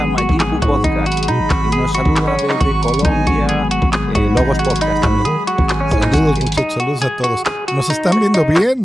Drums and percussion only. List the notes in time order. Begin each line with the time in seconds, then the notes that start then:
0.18 closed hi-hat
0.29 kick
0.40 clap, closed hi-hat
0.62 kick, closed hi-hat
0.84 kick, closed hi-hat
1.06 closed hi-hat
1.12 closed hi-hat
1.17 closed hi-hat
1.23 closed hi-hat
1.28 closed hi-hat
1.50 kick, clap, closed hi-hat
1.72 closed hi-hat
1.95 closed hi-hat
2.05 kick
2.16 clap, closed hi-hat
2.39 closed hi-hat
2.50 clap
2.61 kick, closed hi-hat
2.83 closed hi-hat
2.88 closed hi-hat
2.94 closed hi-hat
2.99 closed hi-hat
3.05 kick, closed hi-hat
3.27 kick, closed hi-hat
3.49 closed hi-hat
3.71 closed hi-hat
3.82 kick
3.93 clap, closed hi-hat
4.15 kick, closed hi-hat
4.37 kick, closed hi-hat
4.59 closed hi-hat
4.65 closed hi-hat
4.70 closed hi-hat
4.76 closed hi-hat
4.81 closed hi-hat
5.03 kick, clap, closed hi-hat
5.25 closed hi-hat
5.47 closed hi-hat
5.58 kick
5.69 clap, closed hi-hat
5.91 kick, closed hi-hat
6.02 clap, closed hi-hat
6.13 kick, closed hi-hat
6.36 closed hi-hat
6.41 closed hi-hat
6.47 closed hi-hat
6.52 closed hi-hat
6.58 closed hi-hat
6.80 closed hi-hat
7.02 closed hi-hat
7.24 closed hi-hat
7.46 clap, closed hi-hat
7.68 closed hi-hat
7.90 closed hi-hat
8.12 closed hi-hat
8.34 closed hi-hat
8.56 clap, closed hi-hat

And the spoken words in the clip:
a Majimbu Podcast y nos saluda desde Colombia eh, Logos Podcast también. Saludos muchachos, saludos a todos. ¿Nos están viendo bien?